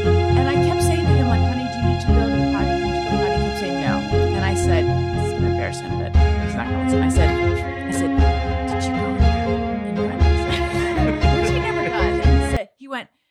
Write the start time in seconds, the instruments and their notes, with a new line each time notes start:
Already playing: violin section F5 G#5
0.03 double bass section F1, cello section F2, french horn section F4, viola section G#4
0.29 double bass section F1, cello section F2, viola section F4
0.54 double bass section F1, cello section F2, viola section C4
0.79 double bass section F1, cello section F2, viola section F4
1.04 double bass section F1, cello section F2, french horn section C4, viola section G#4
1.30 double bass section F1, cello section F2, viola section F4
1.82 double bass section F1, cello section F2, viola section F4
2.07 cello section C#2, double bass section C#2, french horn section C#4, viola section G#4, violin section F5 G#5, taiko
2.33 cello section C#2, double bass section C#2, viola section F4
2.58 cello section C#2, double bass section C#2, viola section C#4, french horn section F4
2.84 cello section C#2, double bass section C#2, viola section F4
3.09 cello section C#2, double bass section C#2, viola section G#4, french horn section G#4
3.35 cello section C#2, double bass section C#2, viola section F4
3.61 french horn section C#4
3.86 double bass section C#2, cello section C#2, viola section F4
4.00 french horn section D#4
4.11 double bass section F1, cello section F2, french horn section F4, viola section G#4
4.37 double bass section F1, cello section F2, viola section F4
4.62 double bass section F1, cello section F2, viola section C4
4.88 double bass section F1, cello section F2, viola section F4
5.13 double bass section F1, cello section F2, viola section G#4
5.39 double bass section F1, cello section F2, viola section F4
5.89 double bass section F1, cello section F2, viola section F4
6.14 double bass section F2, cello section G#3, viola section G#4, french horn section G#4 F5, violin section F5 G#5, taiko
6.40 double bass section F2, viola section G#4, violin section C5 F5
6.65 double bass section F2, cello section C4, violin section G#4 C5, viola section G#4
6.91 double bass section F2, viola section G#4, violin section C5 F5
7.15 double bass section F2, cello section F4, viola section G#4, violin section F5 G#5, taiko
7.41 double bass section F2, viola section G#4, violin section C5 F5
7.67 cello section C#4
7.92 double bass section F2, viola section G#4, violin section C5 F5
8.18 double bass section F2, cello section C4, viola section G#4, violin section F5 G#5, taiko
8.43 double bass section F2, viola section G#4, violin section C5 F5
8.69 double bass section F2, viola section G#4, violin section G#4 C5
8.94 double bass section F2, viola section G#4, violin section C5 F5
9.19 double bass section F2, cello section A#3, viola section G#4, violin section F5 G#5, taiko
9.46 double bass section F2, viola section G#4, violin section C5 F5
9.70 cello section G#3
9.96 double bass section F2, viola section G#4, violin section C5 F5
10.09 cello section C4
10.20 double bass section C#2, cello section F4, viola section G#4, french horn section G#4 F5, violin section F5 G#5, taiko
10.46 double bass section C#2, viola section G#4, violin section C#5 F5
10.70 double bass section C#2, violin section G#4 C#5, viola section G#4
10.96 double bass section C#2, cello section D#4, viola section G#4, violin section C#5 F5
11.22 double bass section C#2, cello section F4, viola section G#4, violin section F5 G#5, taiko
11.48 double bass section C#2, viola section G#4, violin section C#5 F5
11.98 double bass section C#2, viola section G#4, violin section C#5 F5
12.23 double bass section C#2, cello section C#4, viola section G#4, violin section F5 G#5, taiko
12.50 double bass section C#2, viola section G#4, violin section C#5 F5